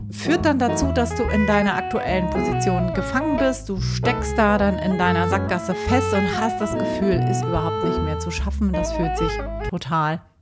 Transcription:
0.00 upright bass G#2
0.24 grand piano E3 A3 D#4 F#4
0.39 upright bass F#2
0.67 grand piano E3 A3 D#4 F#4, tenor saxophone D#4
0.81 upright bass E2, tenor saxophone E4
1.11 tenor saxophone G#4
1.25 upright bass D#2
1.29 tenor saxophone B4
1.52 tenor saxophone G#4
1.66 upright bass E2, tenor saxophone F#4
1.93 tenor saxophone B3, muted upright bass stroke
2.07 upright bass C#2, tenor saxophone D#4
2.34 grand piano F#3 B3 E4 G#4, tenor saxophone G#4
2.49 upright bass B1, tenor saxophone F#4
2.80 tenor saxophone E4
2.92 upright bass A1, tenor saxophone C#4
3.20 tenor saxophone D#4
3.34 upright bass G#1, tenor saxophone E4
3.76 upright bass B1
4.03 grand piano A3 D#4 G#4 B4, tenor saxophone A4
4.18 upright bass C#2
4.22 tenor saxophone G#4
4.49 tenor saxophone B3
4.60 upright bass D#2
4.65 tenor saxophone D#4
4.91 tenor saxophone G#4
5.02 upright bass F#2, tenor saxophone A4
5.30 grand piano G#3 C#4 F#4 B4, tenor saxophone C#4
5.44 upright bass A2, tenor saxophone E4
5.72 tenor saxophone G#4
5.86 upright bass F#2, tenor saxophone A4
6.15 tenor saxophone G#4
6.28 upright bass G#2
6.33 tenor saxophone F#4
6.60 tenor saxophone E4
6.70 upright bass A2, grand piano F#3 B3 E4 A4
6.76 tenor saxophone D#4
6.98 tenor saxophone E4, muted upright bass stroke
7.13 upright bass B2
7.18 tenor saxophone F#4
7.43 tenor saxophone A4
7.55 upright bass G#2
7.82 grand piano F#3 B3 E4 A4, muted upright bass stroke
7.97 upright bass E2
8.38 upright bass C#2
8.74 tenor saxophone D#4
8.80 upright bass A1
8.86 tenor saxophone E4
8.95 tenor saxophone D#4
9.04 tenor saxophone F#4
9.18 tenor saxophone A4
9.22 upright bass G#1
9.28 tenor saxophone G#4
9.40 tenor saxophone C#4
9.47 tenor saxophone E4
9.61 upright bass B1, tenor saxophone G#4

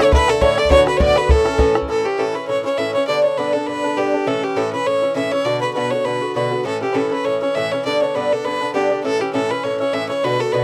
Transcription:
0.00 bouzouki D3 A3 E4, fiddle C#5, bodhran
0.12 bouzouki A2 D3 A3 E4, fiddle B4, bodhran
0.28 bouzouki D3 A3 E4, fiddle A4, bodhran
0.41 bouzouki A2 D3 A3 E4, fiddle C#5, bodhran
0.58 bouzouki D3 A3 E4, fiddle D5, bodhran
0.65 bodhran
0.70 bouzouki A2 D3 B3 F#4, fiddle C#5, bodhran
0.86 bouzouki D3 B3 F#4, fiddle B4, bodhran
0.97 bouzouki A2 D3 B3 F#4, fiddle C#5 D5, bodhran
1.02 fiddle D5
1.08 bodhran
1.16 bouzouki D3 B3 F#4, fiddle B4, bodhran
1.29 bouzouki A2 E3 C#4 E4, fiddle A4, bodhran
1.45 bouzouki E3 C#4 E4, bodhran
1.58 bouzouki A2 E3 C#4 E4, bodhran
1.75 bouzouki E3 C#4 E4, bodhran
1.82 bodhran
1.88 bouzouki A2 E3 C#4 E4, fiddle A4
2.04 bouzouki E3 C#4 E4, fiddle G4
2.18 bouzouki A2 E3 C#4 E4, fiddle A4
2.34 bouzouki E3 C#4 E4, fiddle B4
2.48 bouzouki A2 E3 C#4 E4, fiddle C#5
2.64 bouzouki E3 C#4 E4, fiddle C#5
2.78 bouzouki A2 E3 C#4 E4, fiddle E5
2.94 bouzouki E3 C#4 E4, fiddle C#5
3.07 bouzouki G2 D3 B3 D4, fiddle D5
3.23 bouzouki D3 B3 D4, fiddle C#5
3.38 bouzouki G2 D3 B3 D4, fiddle B4
3.53 bouzouki D3 B3 D4, fiddle A4
3.67 bouzouki G2 D3 B3 D4, fiddle B4
3.84 bouzouki D3 B3 D4
3.97 bouzouki G2 D3 B3 D4, fiddle G4
4.14 bouzouki D3 B3 D4
4.26 bouzouki A2 E3 C#4 E4, fiddle A4
4.42 bouzouki E3 C#4 E4, fiddle G4
4.56 bouzouki A2 E3 C#4 E4, fiddle A4
4.73 bouzouki E3 C#4 E4, fiddle B4
4.86 bouzouki A2 E3 C#4 E4, fiddle C#5
5.02 bouzouki E3 C#4 E4
5.15 bouzouki A2 E3 C#4 E4, fiddle E5
5.32 bouzouki E3 C#4 E4, fiddle C#5
5.45 bouzouki B2 D3 B3 F#4, fiddle D5
5.61 bouzouki D3 B3 F#4, fiddle B4
5.73 bouzouki B2 D3 B3 F#4, fiddle B4
5.91 bouzouki D3 B3 F#4, fiddle C#5
6.05 bouzouki B2 D3 B3 F#4, fiddle B4
6.21 bouzouki D3 B3 F#4
6.35 bouzouki B2 D3 B3 F#4, fiddle B4
6.51 bouzouki D3 B3 F#4
6.65 bouzouki A2 E3 C#4 E4, fiddle A4
6.81 bouzouki E3 C#4 E4, fiddle G4
6.92 bouzouki A2 E3 C#4 E4, fiddle A4 B4
7.11 bouzouki E3 C#4 E4, fiddle B4
7.24 bouzouki A2 E3 C#4 E4, fiddle C#5
7.42 bouzouki E3 C#4 E4, fiddle C#5
7.55 bouzouki A2 E3 C#4 E4, fiddle E5
7.71 bouzouki E3 C#4 E4, fiddle C#5
7.85 bouzouki G2 D3 B3 D4, fiddle D5
8.01 bouzouki D3 B3 D4, fiddle C#5
8.15 bouzouki G2 D3 B3 D4, fiddle B4
8.32 bouzouki D3 B3 D4, fiddle A4
8.44 bouzouki G2 D3 B3 D4, fiddle B4
8.61 bouzouki D3 B3 D4
8.74 bouzouki G2 D3 B3 D4, fiddle G4
8.90 bouzouki D3 B3 D4
9.04 bouzouki A2 E3 C#4 E4, fiddle A4
9.19 bouzouki E3 C#4 E4, fiddle G4
9.33 bouzouki A2 E3 C#4 E4, fiddle A4
9.50 bouzouki E3 C#4 E4, fiddle B4
9.63 bouzouki A2 E3 C#4 E4, fiddle C#5
9.80 bouzouki E3 C#4 E4, fiddle C#5
9.93 bouzouki A2 E3 C#4 E4, fiddle E5
10.09 bouzouki E3 C#4 E4, fiddle C#5
10.23 bouzouki B2 D3 B3 F#4, fiddle B4
10.39 bouzouki D3 B3 F#4, fiddle A4
10.52 bouzouki B2 D3 B3 F#4, fiddle B4

